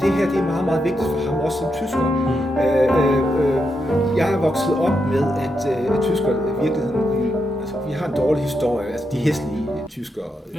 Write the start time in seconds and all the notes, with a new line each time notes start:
0.02 C#2 C#4
0.35 A4 G5
0.66 A#3 E5 G5
0.98 D2 A3
1.31 A4 F5
1.63 D5 F5
1.93 D#2 C4
2.26 G4 G5
2.56 D4 C5 G5
2.88 D2 C4
3.23 A4 F#5
3.56 D5 F#5
3.89 G1 A#3
4.23 G4 G5
4.54 C4 D5 G5
4.87 G1 B3
5.21 G4 F5
5.55 D5 F5
5.88 C2 A3
6.24 G4 D#5
6.57 A#3 C5 D#5
6.94 C2 A3
7.34 A4 D#5
7.74 C5 D#5
8.13 D2 D4
8.54 G4 D5
8.93 A#4 D5
9.30 D2
9.67 F#4 D5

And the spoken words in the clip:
det her det er meget, meget vigtigt for ham, også som tysker. Mm. Øh, øh, øh jeg er vokset op med, at, øh, at tysker i virkeligheden, nogle, altså vi har en dårlig historie, altså de mm. hæslige tyskere, ja.